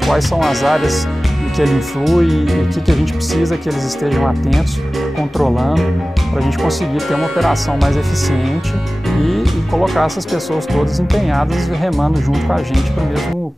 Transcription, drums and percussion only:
0.02 snare medium
0.24 floor tom medium
0.42 crash medium
0.66 closed hi-hat soft
0.83 closed hi-hat medium
1.24 kick loud
1.24 cross-stick loud
1.24 closed hi-hat medium
1.48 closed hi-hat soft
1.66 closed hi-hat medium
1.89 closed hi-hat soft
2.06 closed hi-hat loud
2.29 closed hi-hat medium
2.48 closed hi-hat medium
2.71 closed hi-hat soft
2.88 kick loud
2.88 cross-stick loud
2.88 closed hi-hat loud
3.12 closed hi-hat medium
3.29 cross-stick medium
3.29 closed hi-hat medium
3.52 closed hi-hat soft
3.70 closed hi-hat loud
3.94 closed hi-hat soft
4.12 closed hi-hat medium
4.35 closed hi-hat soft
4.53 kick loud
4.53 cross-stick loud
4.53 closed hi-hat medium
4.76 closed hi-hat soft
4.94 closed hi-hat medium
5.17 closed hi-hat soft
5.35 closed hi-hat medium
5.58 closed hi-hat soft
5.77 closed hi-hat medium
6.17 kick loud
6.17 cross-stick loud
6.17 closed hi-hat loud
6.41 closed hi-hat soft
6.58 closed hi-hat medium
6.81 closed hi-hat soft
6.99 closed hi-hat medium
7.23 closed hi-hat soft
7.41 closed hi-hat medium
7.81 kick loud
7.81 cross-stick loud
7.81 closed hi-hat medium
8.05 closed hi-hat soft
8.23 closed hi-hat medium
8.46 closed hi-hat soft
8.64 closed hi-hat medium
8.86 closed hi-hat medium
9.05 closed hi-hat medium
9.45 kick loud
9.45 cross-stick loud
9.45 closed hi-hat loud
9.69 closed hi-hat medium
9.87 cross-stick medium
9.87 closed hi-hat medium
10.10 closed hi-hat soft
10.28 closed hi-hat loud
10.52 closed hi-hat soft
10.70 closed hi-hat medium
11.10 kick loud
11.10 cross-stick loud
11.10 closed hi-hat loud
11.34 closed hi-hat soft
11.51 closed hi-hat medium
11.75 closed hi-hat soft
11.92 closed hi-hat medium
12.15 closed hi-hat medium
12.34 closed hi-hat medium
12.57 closed hi-hat soft
12.74 kick loud
12.74 cross-stick loud
12.74 closed hi-hat medium
12.98 closed hi-hat soft
13.16 cross-stick medium
13.16 closed hi-hat medium

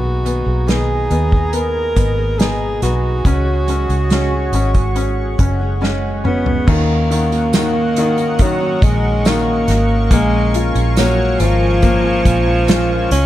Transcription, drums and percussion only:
0.26 closed hi-hat medium
0.68 snare medium
0.68 closed hi-hat medium
1.11 closed hi-hat medium
1.32 kick medium
1.53 closed hi-hat medium
1.96 kick medium
1.96 closed hi-hat medium
2.40 snare medium
2.40 closed hi-hat medium
2.82 snare soft
2.82 closed hi-hat medium
3.25 kick loud
3.25 closed hi-hat medium
3.68 closed hi-hat medium
3.90 closed hi-hat soft
4.10 snare medium
4.10 closed hi-hat medium
4.53 closed hi-hat medium
4.74 kick medium
4.74 closed hi-hat soft
4.96 closed hi-hat medium
5.39 kick medium
5.39 closed hi-hat medium
5.83 snare soft
6.25 mid tom medium
6.46 floor tom medium
6.68 kick loud
6.68 crash loud
7.11 closed hi-hat medium
7.32 closed hi-hat medium
7.53 snare loud
7.53 closed hi-hat medium
7.53 tambourine loud
7.96 closed hi-hat medium
8.18 closed hi-hat soft
8.39 kick medium
8.39 closed hi-hat medium
8.82 kick loud
8.82 closed hi-hat medium
9.25 snare loud
9.25 closed hi-hat medium
9.25 tambourine medium
9.68 snare soft
9.68 closed hi-hat medium
10.11 kick loud
10.11 closed hi-hat loud
10.54 closed hi-hat medium
10.75 closed hi-hat medium
10.96 snare loud
10.96 closed hi-hat medium
10.96 tambourine medium
11.40 closed hi-hat medium
11.82 kick medium
11.82 closed hi-hat medium
12.25 kick medium
12.25 closed hi-hat medium
12.68 snare loud
12.68 closed hi-hat loud
12.68 tambourine medium
13.11 snare soft
13.11 closed hi-hat medium

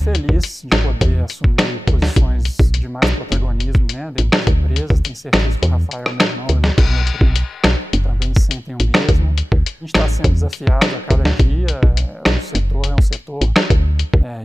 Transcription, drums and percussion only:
0.15 closed hi-hat medium
0.29 kick medium
0.43 closed hi-hat medium
0.72 cross-stick loud
0.72 snare loud
0.72 closed hi-hat medium
1.01 kick medium
1.01 closed hi-hat medium
1.30 closed hi-hat soft
1.44 kick loud
1.58 cross-stick medium
1.58 snare loud
1.58 closed hi-hat medium
1.87 kick medium
1.87 closed hi-hat medium
2.02 snare medium
2.16 kick loud
2.16 closed hi-hat medium
2.45 closed hi-hat medium
2.59 kick medium
2.74 closed hi-hat medium
3.02 cross-stick medium
3.02 snare loud
3.02 closed hi-hat medium
3.32 closed hi-hat medium
3.60 closed hi-hat soft
3.75 kick loud
3.89 closed hi-hat medium
4.18 closed hi-hat medium
4.32 cross-stick medium
4.32 snare loud
4.47 kick loud
4.47 closed hi-hat medium
4.76 closed hi-hat medium
4.90 kick medium
5.05 closed hi-hat medium
5.33 cross-stick medium
5.33 snare loud
5.33 closed hi-hat medium
5.63 closed hi-hat medium
5.91 closed hi-hat soft
6.06 cross-stick loud
6.20 cross-stick medium
6.20 snare loud
6.20 closed hi-hat medium
6.49 closed hi-hat medium
6.64 snare medium
6.78 kick loud
6.78 closed hi-hat medium
6.78 crash medium
7.07 closed hi-hat medium
7.21 kick medium
7.36 closed hi-hat medium
7.64 cross-stick medium
7.64 snare loud
7.64 closed hi-hat medium
7.93 closed hi-hat medium
8.22 closed hi-hat soft
8.36 kick loud
8.51 closed hi-hat medium
8.80 closed hi-hat medium
8.94 cross-stick medium
8.94 snare loud
9.09 kick loud
9.09 closed hi-hat medium
9.38 closed hi-hat medium
9.52 kick medium
9.66 closed hi-hat medium
9.94 cross-stick loud
9.94 snare loud
9.94 closed hi-hat medium
10.24 kick loud
10.24 closed hi-hat medium
10.53 closed hi-hat medium
10.67 kick loud
10.81 cross-stick medium
10.81 snare loud
10.81 closed hi-hat medium
11.10 kick medium
11.10 closed hi-hat medium
11.25 snare medium
11.39 kick loud
11.39 closed hi-hat medium
11.68 closed hi-hat medium
11.83 kick medium
11.97 closed hi-hat medium
12.25 cross-stick medium
12.25 snare loud
12.25 closed hi-hat medium
12.55 closed hi-hat medium
12.84 closed hi-hat medium
12.98 kick loud
13.13 closed hi-hat medium
13.41 closed hi-hat medium
13.56 cross-stick medium
13.56 snare loud
13.70 kick loud
13.70 closed hi-hat medium
13.99 closed hi-hat medium
14.14 kick medium

